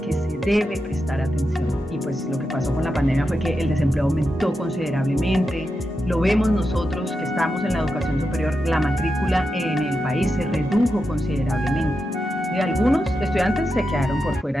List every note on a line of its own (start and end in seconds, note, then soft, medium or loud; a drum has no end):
0.00 1.66 B2 medium
0.00 0.07 G#3 medium
0.00 6.71 G#3 medium
0.00 0.09 B3 medium
0.00 0.11 D#4 medium
0.00 0.13 F#4 medium
0.00 6.71 F#4 medium
0.00 0.10 A#4 medium
0.00 1.66 A#4 medium
0.07 0.26 D#2 medium
0.07 1.64 G#3 medium
0.07 1.65 B3 medium
0.07 1.66 D#4 medium
0.12 1.67 F#4 medium
0.12 1.68 A#4 medium
0.12 cabasa medium
0.30 cabasa soft
0.43 kick loud
0.43 cross-stick medium
0.43 cabasa soft
0.61 cabasa soft
0.61 low woodblock medium
0.74 kick medium
0.74 cabasa medium
0.92 1.66 D#2 medium
0.92 cabasa soft
1.07 cabasa soft
1.25 cabasa soft
1.38 cabasa medium
1.56 cabasa soft
1.56 low woodblock medium
1.65 1.84 E1 medium
1.65 2.59 F#3 medium
1.65 2.60 B3 medium
1.65 2.61 D#4 medium
1.65 kick loud
1.70 6.71 E3 medium
1.70 2.62 E4 medium
1.70 2.63 G#4 loud
1.70 6.71 D#5 medium
1.70 cabasa soft
1.88 cabasa soft
2.01 cabasa medium
2.19 cabasa soft
2.33 cabasa soft
2.50 cabasa soft
2.50 low woodblock medium
2.60 2.79 B1 medium
2.60 4.17 F#3 medium
2.60 4.18 B3 medium
2.64 4.19 D#4 medium
2.64 4.20 E4 medium
2.64 cabasa medium
2.68 4.21 G#4 medium
2.83 cabasa soft
2.95 3.23 B1 medium
2.95 kick loud
2.95 cross-stick medium
2.95 cabasa soft
3.15 cabasa soft
3.27 4.18 E1 medium
3.27 cabasa medium
3.45 cabasa soft
3.45 low woodblock medium
3.60 cabasa soft
3.78 cabasa soft
3.90 kick medium
3.90 cabasa medium
4.10 cabasa soft
4.18 4.37 E1 medium
4.18 5.12 F#3 medium
4.18 5.13 B3 medium
4.18 kick loud
4.22 5.14 D#4 medium
4.22 5.15 E4 medium
4.22 5.15 G#4 medium
4.22 cabasa soft
4.40 cabasa soft
4.40 low woodblock medium
4.55 cabasa medium
4.73 cabasa soft
4.86 cabasa soft
5.04 cabasa soft
5.13 5.31 B1 medium
5.13 6.24 F#3 medium
5.13 6.25 B3 medium
5.13 6.26 D#4 medium
5.18 6.27 E4 medium
5.18 6.28 G#4 medium
5.18 cabasa medium
5.35 cabasa soft
5.35 low woodblock medium
5.48 kick loud
5.48 cross-stick medium
5.48 cabasa soft
5.67 cabasa soft
5.80 kick medium
5.80 cabasa medium
5.98 6.71 B1 medium
5.98 cabasa soft
6.12 cabasa soft
6.27 6.69 F#3 medium
6.27 6.71 B3 medium
6.27 6.71 D#4 medium
6.27 6.72 E4 medium
6.27 cabasa soft
6.27 low woodblock medium
6.31 6.72 G#4 medium
6.44 cabasa medium
6.62 cabasa soft
6.70 6.89 C#2 medium
6.70 11.76 C#3 medium
6.70 7.64 F#3 medium
6.70 7.65 B3 medium
6.70 7.66 C#4 medium
6.70 kick loud
6.75 14.43 G#3 medium
6.75 11.76 B3 medium
6.75 7.67 D#4 medium
6.75 14.43 F#4 medium
6.75 7.68 G#4 loud
6.75 cabasa soft
6.93 cabasa soft
6.93 low woodblock medium
7.07 7.98 F#5 loud
7.07 cabasa medium
7.25 cabasa soft
7.39 cabasa soft
7.57 cabasa soft
7.65 7.84 G#1 medium
7.65 9.22 F#3 medium
7.65 9.23 B3 medium
7.70 9.24 C#4 medium
7.70 9.25 D#4 medium
7.70 9.26 G#4 medium
7.70 cabasa medium
7.88 cabasa soft
7.88 low woodblock medium
8.01 8.28 G#1 medium
8.01 8.10 F#5 medium
8.01 kick loud
8.01 cross-stick medium
8.01 cabasa soft
8.20 cabasa soft
8.32 9.23 C#2 medium
8.32 8.67 D#5 medium
8.32 cabasa medium
8.52 cabasa soft
8.66 8.99 F#5 loud
8.66 cabasa soft
8.82 cabasa soft
8.82 low woodblock medium
8.96 9.30 G#5 loud
8.96 kick medium
8.96 cabasa medium
9.15 cabasa soft
9.23 10.17 F#3 medium
9.23 10.18 B3 medium
9.27 9.42 C#2 medium
9.27 10.19 C#4 medium
9.27 10.20 D#4 medium
9.27 10.21 G#4 medium
9.27 9.60 F#5 loud
9.27 kick loud
9.27 cabasa soft
9.46 cabasa soft
9.60 10.82 F#5 loud
9.60 cabasa medium
9.77 cabasa soft
9.77 low woodblock medium
9.92 cabasa soft
10.10 cabasa soft
10.18 10.37 G#1 medium
10.18 11.75 F#3 medium
10.18 11.76 B3 medium
10.18 11.77 C#4 medium
10.23 11.77 D#4 medium
10.23 11.79 G#4 medium
10.23 cabasa medium
10.41 cabasa soft
10.53 kick loud
10.53 cross-stick medium
10.53 cabasa soft
10.72 cabasa soft
10.72 low woodblock medium
10.85 kick medium
10.85 cabasa medium
11.03 11.76 G#1 medium
11.03 cabasa soft
11.18 cabasa soft
11.36 cabasa soft
11.50 12.09 G#5 medium
11.50 cabasa medium
11.67 cabasa soft
11.67 low woodblock medium
11.76 11.95 F#1 medium
11.76 12.69 F#3 medium
11.76 12.70 A#3 medium
11.76 kick loud
11.80 14.43 E3 medium
11.80 14.43 A#3 medium
11.80 12.71 C#4 medium
11.80 12.72 E4 medium
11.80 12.73 G#4 medium
11.80 cabasa soft
11.99 cabasa soft
12.12 13.03 F#5 loud
12.12 cabasa medium
12.30 cabasa soft
12.44 cabasa soft
12.61 cabasa soft
12.61 low woodblock medium
12.71 12.89 C#2 medium
12.71 14.27 F#3 medium
12.71 14.28 A#3 medium
12.71 14.29 C#4 medium
12.76 14.30 E4 medium
12.76 14.31 G#4 medium
12.76 cabasa medium
12.94 cabasa soft
13.06 13.33 C#2 medium
13.06 13.73 F#5 loud
13.06 kick loud
13.06 cross-stick medium
13.06 cabasa soft
13.25 cabasa soft
13.38 14.29 F#1 medium
13.38 cabasa medium
13.56 cabasa soft
13.56 low woodblock medium
13.71 14.04 B5 loud
13.71 cabasa soft
13.89 cabasa soft
14.01 14.37 A#5 loud
14.01 kick medium
14.01 cabasa medium
14.20 cabasa soft
14.28 14.43 F#1 loud
14.28 14.43 F#3 medium
14.28 14.43 A#3 medium
14.28 kick loud
14.32 14.43 C#4 medium
14.32 14.43 E4 medium
14.32 14.43 G#4 medium
14.32 14.43 G#5 loud
14.32 cabasa soft